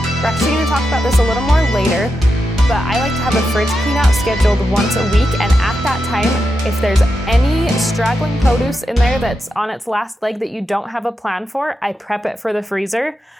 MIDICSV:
0, 0, Header, 1, 7, 480
1, 0, Start_track
1, 0, Key_signature, 1, "minor"
1, 0, Tempo, 729040
1, 1703, Time_signature, 4, 2, 24, 8
1, 7050, End_track
2, 0, Start_track
2, 0, Title_t, "Lead electric guitar"
2, 0, Program_c, 0, 29
2, 30, Note_on_c, 0, 76, 105
2, 273, Note_off_c, 0, 76, 0
2, 275, Note_on_c, 0, 74, 96
2, 517, Note_off_c, 0, 74, 0
2, 518, Note_on_c, 0, 71, 77
2, 739, Note_off_c, 0, 71, 0
2, 747, Note_on_c, 0, 71, 92
2, 972, Note_off_c, 0, 71, 0
2, 980, Note_on_c, 0, 71, 68
2, 1205, Note_off_c, 0, 71, 0
2, 1706, Note_on_c, 0, 71, 96
2, 1770, Note_off_c, 0, 71, 0
2, 1926, Note_on_c, 0, 76, 96
2, 2157, Note_off_c, 0, 76, 0
2, 2177, Note_on_c, 0, 74, 92
2, 2427, Note_off_c, 0, 74, 0
2, 2435, Note_on_c, 0, 71, 85
2, 2890, Note_off_c, 0, 71, 0
2, 2898, Note_on_c, 0, 71, 86
2, 2963, Note_off_c, 0, 71, 0
2, 3147, Note_on_c, 0, 76, 95
2, 5037, Note_off_c, 0, 76, 0
2, 7050, End_track
3, 0, Start_track
3, 0, Title_t, "Lead electric guitar"
3, 0, Program_c, 1, 29
3, 27, Note_on_c, 1, 71, 77
3, 249, Note_off_c, 1, 71, 0
3, 263, Note_on_c, 1, 69, 83
3, 487, Note_off_c, 1, 69, 0
3, 512, Note_on_c, 1, 69, 64
3, 732, Note_off_c, 1, 69, 0
3, 746, Note_on_c, 1, 67, 71
3, 969, Note_off_c, 1, 67, 0
3, 991, Note_on_c, 1, 69, 57
3, 1211, Note_off_c, 1, 69, 0
3, 1705, Note_on_c, 1, 67, 72
3, 1770, Note_off_c, 1, 67, 0
3, 1940, Note_on_c, 1, 71, 77
3, 2164, Note_off_c, 1, 71, 0
3, 2176, Note_on_c, 1, 69, 85
3, 2402, Note_off_c, 1, 69, 0
3, 2414, Note_on_c, 1, 67, 77
3, 2871, Note_off_c, 1, 67, 0
3, 2898, Note_on_c, 1, 69, 74
3, 2963, Note_off_c, 1, 69, 0
3, 3142, Note_on_c, 1, 71, 82
3, 5035, Note_off_c, 1, 71, 0
3, 7050, End_track
4, 0, Start_track
4, 0, Title_t, "Tonewheel organ"
4, 0, Program_c, 2, 16
4, 23, Note_on_c, 2, 59, 89
4, 25, Note_on_c, 2, 64, 94
4, 30, Note_on_c, 2, 67, 106
4, 218, Note_off_c, 2, 59, 0
4, 219, Note_off_c, 2, 64, 0
4, 221, Note_off_c, 2, 67, 0
4, 267, Note_on_c, 2, 57, 70
4, 271, Note_on_c, 2, 69, 76
4, 275, Note_on_c, 2, 62, 69
4, 459, Note_off_c, 2, 57, 0
4, 461, Note_off_c, 2, 69, 0
4, 463, Note_off_c, 2, 62, 0
4, 503, Note_on_c, 2, 57, 66
4, 506, Note_on_c, 2, 71, 78
4, 507, Note_on_c, 2, 62, 62
4, 697, Note_off_c, 2, 57, 0
4, 698, Note_off_c, 2, 71, 0
4, 699, Note_off_c, 2, 62, 0
4, 749, Note_on_c, 2, 59, 69
4, 751, Note_on_c, 2, 64, 68
4, 755, Note_on_c, 2, 67, 80
4, 940, Note_off_c, 2, 59, 0
4, 941, Note_off_c, 2, 64, 0
4, 943, Note_off_c, 2, 67, 0
4, 975, Note_on_c, 2, 67, 70
4, 978, Note_on_c, 2, 59, 65
4, 980, Note_on_c, 2, 64, 57
4, 1173, Note_off_c, 2, 67, 0
4, 1174, Note_off_c, 2, 59, 0
4, 1175, Note_off_c, 2, 64, 0
4, 1219, Note_on_c, 2, 59, 95
4, 1223, Note_on_c, 2, 64, 81
4, 1227, Note_on_c, 2, 67, 109
4, 1414, Note_off_c, 2, 59, 0
4, 1417, Note_off_c, 2, 64, 0
4, 1419, Note_off_c, 2, 67, 0
4, 1459, Note_on_c, 2, 59, 82
4, 1459, Note_on_c, 2, 67, 94
4, 1465, Note_on_c, 2, 64, 70
4, 1654, Note_off_c, 2, 59, 0
4, 1655, Note_off_c, 2, 67, 0
4, 1658, Note_off_c, 2, 64, 0
4, 1707, Note_on_c, 2, 59, 84
4, 1707, Note_on_c, 2, 64, 86
4, 1707, Note_on_c, 2, 67, 99
4, 1898, Note_off_c, 2, 59, 0
4, 1898, Note_off_c, 2, 64, 0
4, 1898, Note_off_c, 2, 67, 0
4, 1926, Note_on_c, 2, 59, 94
4, 1932, Note_on_c, 2, 64, 88
4, 1933, Note_on_c, 2, 67, 112
4, 2128, Note_off_c, 2, 59, 0
4, 2131, Note_off_c, 2, 64, 0
4, 2131, Note_off_c, 2, 67, 0
4, 2165, Note_on_c, 2, 57, 77
4, 2170, Note_on_c, 2, 62, 62
4, 2173, Note_on_c, 2, 69, 85
4, 2367, Note_off_c, 2, 57, 0
4, 2369, Note_off_c, 2, 62, 0
4, 2371, Note_off_c, 2, 69, 0
4, 2407, Note_on_c, 2, 69, 71
4, 2409, Note_on_c, 2, 57, 67
4, 2410, Note_on_c, 2, 62, 60
4, 2608, Note_off_c, 2, 69, 0
4, 2609, Note_off_c, 2, 57, 0
4, 2609, Note_off_c, 2, 62, 0
4, 2658, Note_on_c, 2, 59, 70
4, 2658, Note_on_c, 2, 64, 71
4, 2661, Note_on_c, 2, 67, 88
4, 2853, Note_off_c, 2, 59, 0
4, 2853, Note_off_c, 2, 64, 0
4, 2855, Note_off_c, 2, 67, 0
4, 2893, Note_on_c, 2, 59, 66
4, 2896, Note_on_c, 2, 67, 72
4, 2901, Note_on_c, 2, 64, 60
4, 3091, Note_off_c, 2, 59, 0
4, 3092, Note_off_c, 2, 67, 0
4, 3095, Note_off_c, 2, 64, 0
4, 3131, Note_on_c, 2, 59, 99
4, 3136, Note_on_c, 2, 67, 111
4, 3137, Note_on_c, 2, 64, 88
4, 3330, Note_off_c, 2, 59, 0
4, 3332, Note_off_c, 2, 67, 0
4, 3333, Note_off_c, 2, 64, 0
4, 3375, Note_on_c, 2, 64, 68
4, 3376, Note_on_c, 2, 67, 74
4, 3380, Note_on_c, 2, 59, 70
4, 3572, Note_off_c, 2, 64, 0
4, 3572, Note_off_c, 2, 67, 0
4, 3574, Note_off_c, 2, 59, 0
4, 3620, Note_on_c, 2, 64, 81
4, 3625, Note_on_c, 2, 67, 104
4, 3626, Note_on_c, 2, 59, 87
4, 3814, Note_off_c, 2, 64, 0
4, 3817, Note_off_c, 2, 59, 0
4, 3817, Note_off_c, 2, 67, 0
4, 3859, Note_on_c, 2, 67, 127
4, 3863, Note_on_c, 2, 59, 113
4, 3863, Note_on_c, 2, 64, 97
4, 4053, Note_off_c, 2, 67, 0
4, 4055, Note_off_c, 2, 64, 0
4, 4056, Note_off_c, 2, 59, 0
4, 4103, Note_on_c, 2, 69, 100
4, 4104, Note_on_c, 2, 62, 80
4, 4107, Note_on_c, 2, 57, 90
4, 4295, Note_off_c, 2, 69, 0
4, 4296, Note_off_c, 2, 62, 0
4, 4298, Note_off_c, 2, 57, 0
4, 4341, Note_on_c, 2, 57, 79
4, 4345, Note_on_c, 2, 62, 73
4, 4346, Note_on_c, 2, 69, 84
4, 4534, Note_off_c, 2, 57, 0
4, 4536, Note_off_c, 2, 62, 0
4, 4537, Note_off_c, 2, 69, 0
4, 4585, Note_on_c, 2, 59, 92
4, 4588, Note_on_c, 2, 64, 80
4, 4589, Note_on_c, 2, 67, 93
4, 4776, Note_off_c, 2, 59, 0
4, 4778, Note_off_c, 2, 64, 0
4, 4778, Note_off_c, 2, 67, 0
4, 4818, Note_on_c, 2, 59, 78
4, 4822, Note_on_c, 2, 67, 90
4, 4825, Note_on_c, 2, 64, 69
4, 5013, Note_off_c, 2, 59, 0
4, 5015, Note_off_c, 2, 67, 0
4, 5016, Note_off_c, 2, 64, 0
4, 5054, Note_on_c, 2, 64, 110
4, 5056, Note_on_c, 2, 57, 114
4, 5057, Note_on_c, 2, 69, 126
4, 5251, Note_off_c, 2, 64, 0
4, 5252, Note_off_c, 2, 57, 0
4, 5253, Note_off_c, 2, 69, 0
4, 5301, Note_on_c, 2, 64, 82
4, 5304, Note_on_c, 2, 57, 78
4, 5305, Note_on_c, 2, 69, 88
4, 5495, Note_off_c, 2, 64, 0
4, 5496, Note_off_c, 2, 57, 0
4, 5496, Note_off_c, 2, 69, 0
4, 5546, Note_on_c, 2, 55, 77
4, 5547, Note_on_c, 2, 62, 64
4, 5548, Note_on_c, 2, 66, 76
4, 5767, Note_off_c, 2, 55, 0
4, 5767, Note_off_c, 2, 62, 0
4, 5768, Note_off_c, 2, 66, 0
4, 7050, End_track
5, 0, Start_track
5, 0, Title_t, "Distorted electric guitar"
5, 0, Program_c, 3, 30
5, 0, Note_on_c, 3, 40, 94
5, 0, Note_on_c, 3, 47, 84
5, 0, Note_on_c, 3, 52, 90
5, 255, Note_off_c, 3, 40, 0
5, 256, Note_off_c, 3, 47, 0
5, 258, Note_off_c, 3, 52, 0
5, 263, Note_on_c, 3, 50, 89
5, 266, Note_on_c, 3, 57, 98
5, 267, Note_on_c, 3, 62, 111
5, 733, Note_off_c, 3, 50, 0
5, 738, Note_off_c, 3, 57, 0
5, 738, Note_on_c, 3, 43, 86
5, 739, Note_off_c, 3, 62, 0
5, 741, Note_on_c, 3, 50, 88
5, 745, Note_on_c, 3, 55, 90
5, 967, Note_off_c, 3, 50, 0
5, 970, Note_on_c, 3, 47, 97
5, 974, Note_off_c, 3, 43, 0
5, 974, Note_off_c, 3, 55, 0
5, 976, Note_on_c, 3, 54, 85
5, 980, Note_on_c, 3, 59, 83
5, 1210, Note_off_c, 3, 47, 0
5, 1213, Note_off_c, 3, 54, 0
5, 1215, Note_off_c, 3, 59, 0
5, 1219, Note_on_c, 3, 40, 65
5, 1221, Note_on_c, 3, 47, 64
5, 1413, Note_off_c, 3, 40, 0
5, 1414, Note_off_c, 3, 47, 0
5, 1461, Note_on_c, 3, 45, 84
5, 1461, Note_on_c, 3, 52, 84
5, 1465, Note_on_c, 3, 57, 91
5, 1683, Note_off_c, 3, 52, 0
5, 1687, Note_on_c, 3, 40, 86
5, 1689, Note_off_c, 3, 45, 0
5, 1691, Note_on_c, 3, 47, 96
5, 1691, Note_on_c, 3, 52, 96
5, 1697, Note_off_c, 3, 57, 0
5, 2168, Note_off_c, 3, 40, 0
5, 2169, Note_off_c, 3, 47, 0
5, 2169, Note_off_c, 3, 52, 0
5, 2178, Note_on_c, 3, 50, 102
5, 2185, Note_on_c, 3, 57, 100
5, 2187, Note_on_c, 3, 62, 104
5, 2647, Note_off_c, 3, 50, 0
5, 2651, Note_on_c, 3, 43, 91
5, 2653, Note_off_c, 3, 57, 0
5, 2655, Note_on_c, 3, 50, 98
5, 2656, Note_on_c, 3, 55, 96
5, 2657, Note_off_c, 3, 62, 0
5, 2889, Note_off_c, 3, 43, 0
5, 2891, Note_off_c, 3, 50, 0
5, 2892, Note_off_c, 3, 55, 0
5, 2894, Note_on_c, 3, 47, 87
5, 2896, Note_on_c, 3, 54, 93
5, 2896, Note_on_c, 3, 59, 103
5, 3126, Note_off_c, 3, 47, 0
5, 3131, Note_off_c, 3, 59, 0
5, 3132, Note_off_c, 3, 54, 0
5, 3134, Note_on_c, 3, 47, 74
5, 3135, Note_on_c, 3, 40, 60
5, 3330, Note_off_c, 3, 40, 0
5, 3330, Note_off_c, 3, 47, 0
5, 3375, Note_on_c, 3, 45, 76
5, 3378, Note_on_c, 3, 52, 94
5, 3379, Note_on_c, 3, 57, 89
5, 3611, Note_off_c, 3, 45, 0
5, 3613, Note_off_c, 3, 52, 0
5, 3613, Note_off_c, 3, 57, 0
5, 3618, Note_on_c, 3, 40, 76
5, 3619, Note_on_c, 3, 47, 81
5, 3620, Note_on_c, 3, 52, 86
5, 4092, Note_off_c, 3, 40, 0
5, 4093, Note_off_c, 3, 47, 0
5, 4093, Note_off_c, 3, 52, 0
5, 4101, Note_on_c, 3, 50, 90
5, 4101, Note_on_c, 3, 57, 101
5, 4107, Note_on_c, 3, 62, 122
5, 4574, Note_off_c, 3, 50, 0
5, 4574, Note_off_c, 3, 57, 0
5, 4577, Note_off_c, 3, 62, 0
5, 4582, Note_on_c, 3, 43, 92
5, 4584, Note_on_c, 3, 50, 91
5, 4586, Note_on_c, 3, 55, 94
5, 4814, Note_off_c, 3, 43, 0
5, 4815, Note_off_c, 3, 50, 0
5, 4816, Note_off_c, 3, 55, 0
5, 4826, Note_on_c, 3, 47, 78
5, 4832, Note_on_c, 3, 54, 86
5, 4833, Note_on_c, 3, 59, 95
5, 5056, Note_off_c, 3, 47, 0
5, 5059, Note_off_c, 3, 54, 0
5, 5060, Note_off_c, 3, 59, 0
5, 5067, Note_on_c, 3, 45, 80
5, 5069, Note_on_c, 3, 52, 98
5, 5074, Note_on_c, 3, 57, 92
5, 5537, Note_off_c, 3, 45, 0
5, 5538, Note_off_c, 3, 52, 0
5, 5540, Note_off_c, 3, 57, 0
5, 5540, Note_on_c, 3, 40, 77
5, 5547, Note_on_c, 3, 47, 91
5, 5552, Note_on_c, 3, 52, 84
5, 5685, Note_off_c, 3, 40, 0
5, 5688, Note_off_c, 3, 47, 0
5, 5691, Note_off_c, 3, 52, 0
5, 5906, Note_on_c, 3, 40, 96
5, 5912, Note_on_c, 3, 47, 105
5, 5915, Note_on_c, 3, 52, 100
5, 6096, Note_off_c, 3, 40, 0
5, 6099, Note_off_c, 3, 47, 0
5, 6100, Note_off_c, 3, 52, 0
5, 7050, End_track
6, 0, Start_track
6, 0, Title_t, "Picked electric bass"
6, 0, Program_c, 4, 34
6, 0, Note_on_c, 4, 28, 94
6, 237, Note_off_c, 4, 28, 0
6, 261, Note_on_c, 4, 38, 89
6, 716, Note_off_c, 4, 38, 0
6, 742, Note_on_c, 4, 31, 91
6, 966, Note_off_c, 4, 31, 0
6, 980, Note_on_c, 4, 35, 92
6, 1205, Note_off_c, 4, 35, 0
6, 1215, Note_on_c, 4, 28, 77
6, 1442, Note_off_c, 4, 28, 0
6, 1458, Note_on_c, 4, 33, 90
6, 1684, Note_off_c, 4, 33, 0
6, 1699, Note_on_c, 4, 28, 95
6, 2154, Note_off_c, 4, 28, 0
6, 2174, Note_on_c, 4, 38, 92
6, 2632, Note_off_c, 4, 38, 0
6, 2658, Note_on_c, 4, 31, 101
6, 2883, Note_off_c, 4, 31, 0
6, 2896, Note_on_c, 4, 35, 95
6, 3122, Note_off_c, 4, 35, 0
6, 3143, Note_on_c, 4, 28, 78
6, 3366, Note_off_c, 4, 28, 0
6, 3378, Note_on_c, 4, 33, 95
6, 3603, Note_off_c, 4, 33, 0
6, 3621, Note_on_c, 4, 28, 94
6, 4074, Note_off_c, 4, 28, 0
6, 4095, Note_on_c, 4, 38, 90
6, 4552, Note_off_c, 4, 38, 0
6, 4580, Note_on_c, 4, 31, 96
6, 4804, Note_off_c, 4, 31, 0
6, 4821, Note_on_c, 4, 35, 82
6, 5044, Note_off_c, 4, 35, 0
6, 5052, Note_on_c, 4, 33, 76
6, 5510, Note_off_c, 4, 33, 0
6, 5540, Note_on_c, 4, 28, 91
6, 5675, Note_off_c, 4, 28, 0
6, 5901, Note_on_c, 4, 28, 93
6, 6125, Note_off_c, 4, 28, 0
6, 7050, End_track
7, 0, Start_track
7, 0, Title_t, "Drums"
7, 24, Note_on_c, 9, 51, 73
7, 90, Note_off_c, 9, 51, 0
7, 260, Note_on_c, 9, 51, 80
7, 270, Note_on_c, 9, 38, 105
7, 326, Note_off_c, 9, 51, 0
7, 336, Note_off_c, 9, 38, 0
7, 501, Note_on_c, 9, 51, 70
7, 567, Note_off_c, 9, 51, 0
7, 743, Note_on_c, 9, 36, 116
7, 744, Note_on_c, 9, 51, 102
7, 809, Note_off_c, 9, 36, 0
7, 810, Note_off_c, 9, 51, 0
7, 981, Note_on_c, 9, 36, 101
7, 984, Note_on_c, 9, 51, 62
7, 1047, Note_off_c, 9, 36, 0
7, 1049, Note_off_c, 9, 51, 0
7, 1216, Note_on_c, 9, 51, 86
7, 1226, Note_on_c, 9, 38, 110
7, 1282, Note_off_c, 9, 51, 0
7, 1292, Note_off_c, 9, 38, 0
7, 1459, Note_on_c, 9, 36, 101
7, 1460, Note_on_c, 9, 51, 71
7, 1525, Note_off_c, 9, 36, 0
7, 1526, Note_off_c, 9, 51, 0
7, 1699, Note_on_c, 9, 51, 86
7, 1700, Note_on_c, 9, 36, 105
7, 1765, Note_off_c, 9, 36, 0
7, 1765, Note_off_c, 9, 51, 0
7, 1938, Note_on_c, 9, 51, 70
7, 2004, Note_off_c, 9, 51, 0
7, 2183, Note_on_c, 9, 51, 92
7, 2193, Note_on_c, 9, 38, 108
7, 2249, Note_off_c, 9, 51, 0
7, 2259, Note_off_c, 9, 38, 0
7, 2419, Note_on_c, 9, 51, 77
7, 2484, Note_off_c, 9, 51, 0
7, 2658, Note_on_c, 9, 36, 117
7, 2658, Note_on_c, 9, 51, 118
7, 2724, Note_off_c, 9, 36, 0
7, 2724, Note_off_c, 9, 51, 0
7, 2896, Note_on_c, 9, 51, 66
7, 2898, Note_on_c, 9, 36, 93
7, 2962, Note_off_c, 9, 51, 0
7, 2964, Note_off_c, 9, 36, 0
7, 3134, Note_on_c, 9, 51, 87
7, 3144, Note_on_c, 9, 38, 108
7, 3200, Note_off_c, 9, 51, 0
7, 3210, Note_off_c, 9, 38, 0
7, 3375, Note_on_c, 9, 51, 67
7, 3379, Note_on_c, 9, 36, 96
7, 3440, Note_off_c, 9, 51, 0
7, 3445, Note_off_c, 9, 36, 0
7, 3620, Note_on_c, 9, 36, 110
7, 3620, Note_on_c, 9, 51, 98
7, 3685, Note_off_c, 9, 36, 0
7, 3686, Note_off_c, 9, 51, 0
7, 3862, Note_on_c, 9, 51, 74
7, 3928, Note_off_c, 9, 51, 0
7, 4101, Note_on_c, 9, 51, 91
7, 4111, Note_on_c, 9, 38, 105
7, 4167, Note_off_c, 9, 51, 0
7, 4177, Note_off_c, 9, 38, 0
7, 4339, Note_on_c, 9, 51, 71
7, 4405, Note_off_c, 9, 51, 0
7, 4581, Note_on_c, 9, 36, 113
7, 4581, Note_on_c, 9, 51, 104
7, 4646, Note_off_c, 9, 51, 0
7, 4647, Note_off_c, 9, 36, 0
7, 4822, Note_on_c, 9, 36, 93
7, 4822, Note_on_c, 9, 51, 67
7, 4887, Note_off_c, 9, 36, 0
7, 4888, Note_off_c, 9, 51, 0
7, 5061, Note_on_c, 9, 51, 81
7, 5071, Note_on_c, 9, 38, 93
7, 5127, Note_off_c, 9, 51, 0
7, 5137, Note_off_c, 9, 38, 0
7, 5304, Note_on_c, 9, 51, 60
7, 5370, Note_off_c, 9, 51, 0
7, 5542, Note_on_c, 9, 36, 96
7, 5552, Note_on_c, 9, 38, 85
7, 5608, Note_off_c, 9, 36, 0
7, 5618, Note_off_c, 9, 38, 0
7, 5902, Note_on_c, 9, 36, 105
7, 5904, Note_on_c, 9, 49, 81
7, 5968, Note_off_c, 9, 36, 0
7, 5970, Note_off_c, 9, 49, 0
7, 7050, End_track
0, 0, End_of_file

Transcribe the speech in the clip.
we're actually going to talk about this a little more later, but I like to have a fridge clean out scheduled once a week and at that time if there's any straggling produce in there that's on its last leg that you don't have a plan for, I prep it for the freezer